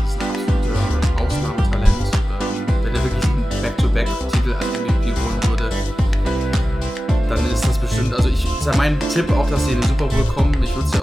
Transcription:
Already playing: G3 B3 D4 F4 G4 B4 F5 B5
0.08 tambourine
0.20 G3 B3 D4 F4 G4 B4, finger snap, open hi-hat, tambourine
0.35 finger snap, closed hi-hat, tambourine
0.47 G3 B3 D4 F4 G4 B4, kick, closed hi-hat, tambourine
0.62 open hi-hat, tambourine
0.74 G1 G4, open hi-hat, tambourine
0.90 D1, closed hi-hat, tambourine
1.03 F4, kick, clap, closed hi-hat, tambourine
1.18 finger snap, tambourine
1.30 D2 D4, open hi-hat, tambourine
1.45 closed hi-hat, tambourine
1.58 G2 G4, kick, closed hi-hat, tambourine
1.73 finger snap, tambourine
1.85 B4, open hi-hat, tambourine
2.00 G1, closed hi-hat, tambourine
2.13 G4, kick, clap, closed hi-hat, tambourine
2.28 tambourine
2.40 G3 B3 D4 F4 G4 B4, open hi-hat, tambourine
2.55 closed hi-hat, tambourine
2.67 G3 C4 E4 B4 E5, kick, closed hi-hat, tambourine
2.83 tambourine
2.95 C2 C4, open hi-hat, tambourine
3.11 G1, closed hi-hat, tambourine
3.23 B3, kick, clap, closed hi-hat, tambourine
3.38 tambourine
3.51 G1 G3, open hi-hat, tambourine
3.65 closed hi-hat, tambourine
3.78 G1 C4, kick, closed hi-hat, tambourine
3.93 tambourine
4.06 E4, open hi-hat, tambourine
4.20 C2, closed hi-hat, tambourine
4.33 C4, kick, clap, closed hi-hat, tambourine
4.49 tambourine
4.61 G3 B3 C4 E4 B4, finger snap, open hi-hat, tambourine
4.75 finger snap, closed hi-hat
4.88 G3 C4 E4 B4, kick, closed hi-hat, tambourine
5.02 open hi-hat, tambourine
5.16 C2 C4, open hi-hat, tambourine
5.30 G1, closed hi-hat, tambourine
5.43 B3, kick, clap, closed hi-hat, tambourine
5.58 finger snap, tambourine
5.71 G1 G3, open hi-hat, tambourine
5.86 closed hi-hat, tambourine
5.98 G1 C4, kick, closed hi-hat, tambourine
6.13 finger snap, tambourine
6.25 C2 G3 C4 E4 B4, open hi-hat, tambourine
6.41 closed hi-hat, tambourine
6.54 C4, kick, clap, closed hi-hat, tambourine
6.69 tambourine
6.81 C4, open hi-hat, tambourine
6.95 finger snap, closed hi-hat, tambourine
7.08 A3 D4 F4 C5 E5 E6, kick, closed hi-hat, tambourine
7.23 tambourine
7.36 D2 D4, open hi-hat, tambourine
7.50 A1, closed hi-hat, tambourine
7.63 C4, kick, clap, closed hi-hat, tambourine
7.78 tambourine
7.91 A1 A3, open hi-hat, tambourine
8.05 closed hi-hat, tambourine
8.18 D1 D4, kick, closed hi-hat, tambourine
8.33 tambourine
8.45 F4, open hi-hat, tambourine
8.60 D2, closed hi-hat, tambourine
8.73 D4, kick, clap, closed hi-hat, tambourine
8.88 tambourine
9.01 A3 D4 E4 F4 C5, finger snap, open hi-hat, tambourine
9.15 finger snap, closed hi-hat, tambourine
9.27 A3 D4 F4 C5 E5, kick, closed hi-hat, tambourine
9.43 open hi-hat, tambourine
9.56 D2 D4, open hi-hat, tambourine
9.70 A1, closed hi-hat, tambourine
9.83 C4, kick, clap, closed hi-hat, tambourine
9.98 finger snap, tambourine
10.10 A1 A3, open hi-hat, tambourine
10.26 closed hi-hat, tambourine
10.38 D1 D4, kick, closed hi-hat, tambourine
10.53 finger snap, tambourine
10.66 F4, open hi-hat, tambourine
10.80 D2, closed hi-hat, tambourine
10.94 D4, kick, clap, closed hi-hat, tambourine

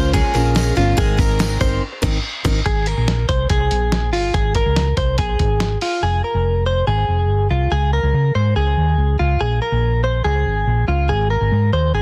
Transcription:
Already playing: C#2 C#4 F4 A#4 C5
0.13 A#2 G#3 C#4 F4 G#4 A#4, kick, ride, tambourine
0.34 A#1 C#4 F4 A#4, ride, tambourine
0.55 G#3 C#4 F4 A#4, snare, ride, tambourine
0.75 G1 C#4 F4 A#4, ride, tambourine
0.97 G#1 G#3 C4 D#4 G#4 A#4, kick, ride, tambourine
1.17 C4 D#4 A#4, kick, ride, tambourine
1.39 G#3 C4 D#4 A#4, snare, ride, tambourine
1.60 G1 C4 D#4 A#4 C5, kick, ride, tambourine
2.02 G#1 C4 D#4 A#4, kick, snare, crash
2.44 G#1 C4 D#4 A#4, kick, snare, crash
2.66 G#1 G#4, kick, closed hi-hat
2.86 A#4, closed hi-hat
2.97 A#1
3.08 snare, closed hi-hat
3.29 C2 C5, kick, closed hi-hat
3.50 C2 G#4, kick, closed hi-hat
3.71 A#1, closed hi-hat
3.92 snare, closed hi-hat
4.13 G1 F4, open hi-hat
4.34 G#1 G#4, kick, closed hi-hat
4.55 A#4, kick, closed hi-hat
4.66 C#2
4.76 snare, closed hi-hat
4.97 C2 C5, kick, closed hi-hat
5.18 A#1 G#4, kick, closed hi-hat
5.39 G#1, kick, closed hi-hat
5.60 snare, closed hi-hat
5.81 F4, open hi-hat
6.02 F1 G#4
6.24 A#4
6.34 F1
6.66 C5
6.87 G#1 G#4
7.08 F1
7.29 G1
7.50 C2 F4
7.71 C#2 G#4
7.93 A#4
8.03 C#2
8.13 C#3
8.35 G#2 C5
8.56 C#2 G#4
8.77 D#2
8.98 C#2
9.19 C#2 F4
9.40 A#1 G#4
9.62 A#4
9.72 A#1
10.04 C5
10.24 C#2 G#4
10.46 G#1
10.67 A#1
10.88 C#2 F4
11.09 G#1 G#4
11.30 A#4
11.41 G#1
11.51 G#2
11.72 D#2 C5
11.93 G#1 G#4

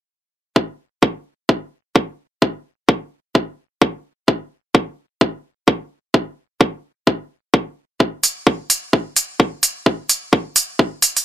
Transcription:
0.56 kick
1.03 kick
1.49 kick
1.96 kick
2.42 kick
2.89 kick
3.35 kick
3.82 kick
4.28 kick
4.75 kick
5.21 kick
5.68 kick
6.14 kick
6.61 kick
7.07 kick
7.54 kick
8.00 kick
8.23 open hi-hat
8.47 kick
8.70 open hi-hat
8.93 kick
9.16 open hi-hat
9.40 kick
9.63 open hi-hat
9.86 kick
10.09 open hi-hat
10.33 kick
10.56 open hi-hat
10.79 kick
11.02 open hi-hat
11.17 open hi-hat

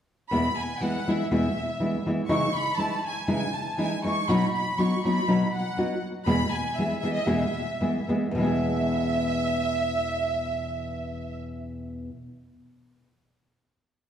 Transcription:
0.31 E2 B2 E3 G#3 B3 E4 B5
0.58 G#5
0.81 E3 G#3 B3 E4 F#5
1.08 E3 G#3 B3 E4 E5
1.31 E2 B2 E3 G#3 B3 E4 E5
1.80 E3 G#3 B3 E4
2.06 E3 G#3 B3 E4
2.29 C#3 E3 G#3 D#4 E4 C#6
2.55 B5
2.77 E3 G#3 D#4 E4 A5
3.06 G#5
3.28 C#3 E3 G#3 D#4 E4 G#5
3.55 A5
3.78 E3 G#3 D#4 E4 G#5
4.04 E3 G#3 D#4 E4 C#6
4.28 B2 F#3 B3 D#4 F#4 B5
4.54 B5
4.78 F#3 B3 D#4 F#4 C#6
5.05 F#3 B3 D#4 F#4 B5
5.28 B2 F#3 B3 D#4 F#4
5.56 F#5
5.77 F#3 B3 D#4 F#4
6.26 E2 B2 E3 G#3 B3 G#4 B5
6.52 G#5
6.75 E3 E5
6.79 G#3 B3 G#4
7.00 E3 G#3 B3 E5
7.05 G#4
7.13 D#5
7.24 E2 B2 E3 G#3 B3 G#4 E5
7.81 E3 G#3 B3 G#4
8.08 E3 G#3 B3 G#4
8.31 E2 B2 E5
8.38 E3 G#3
8.43 B3 G#4

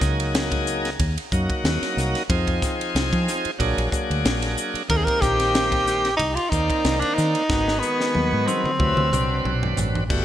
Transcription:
Already playing: F#3 A#3 D#4 G#4
0.01 C#2, kick, snare, hi-hat pedal
0.20 ride
0.35 snare, ride
0.52 kick, ride
0.67 hi-hat pedal
0.85 snare, ride
1.00 D#2, kick, ride
1.18 ride
1.32 F#2 F#3 A#3 D#4 F#4, kick, hi-hat pedal
1.50 kick, ride
1.64 D#2, snare, ride
1.82 muted fingered electric bass stroke, snare, ride
1.97 C2, snare, hi-hat pedal
2.15 snare, ride
2.29 F2 F3 C4 D#4 G#4, kick, ride
2.47 kick, ride
2.62 kick, snare, hi-hat pedal
2.81 ride
2.95 C2, snare, ride
3.12 F3, kick, ride
3.28 snare, hi-hat pedal
3.45 muted fingered electric bass stroke, ride
3.59 A#1 F#3 A#3 D4 G#4, kick, ride
3.77 A#1, ride
3.91 F#3 A#3 D4 G#4, kick, hi-hat pedal
4.10 D2, ride
4.25 A#1, snare, ride
4.42 snare, ride
4.57 hi-hat pedal
4.74 muted fingered electric bass stroke, ride
4.88 D#2 D#3 A#3 C4 G4 A#4, kick, ride
4.97 G#4
5.05 A#4, kick, ride
5.22 A#1 G4, kick, snare, hi-hat pedal
5.40 snare, ride
5.55 snare, ride
5.72 kick, ride
5.87 snare, hi-hat pedal
6.05 snare, ride
6.17 C2 D#4, kick, ride
6.35 F4, ride
6.50 D#2 D#3 A#3 C4 D#4 D5, kick, hi-hat pedal
6.70 kick, ride
6.84 C2, snare, ride
7.00 D4, muted fingered electric bass stroke, ride
7.15 D#3 D#4, snare, hi-hat pedal
7.35 ride
7.49 G#1 D#3 G#3 B3 F#4, kick, snare
7.68 snare
7.80 B3, hi-hat pedal
8.01 snare
8.15 D#2, high tom
8.33 G#2
8.47 C4, hi-hat pedal, high tom
8.64 muted fingered electric bass stroke, mid tom
8.79 D2 C3 F#3 E4 B4, kick
8.97 D2, mid tom
9.12 C2 F#3 C4 D4 B4, hi-hat pedal, mid tom
9.45 B1, mid tom
9.63 floor tom
9.77 A1, floor tom, hi-hat pedal
9.95 floor tom
10.09 G1 B2 G3 A3 F#4, kick, crash

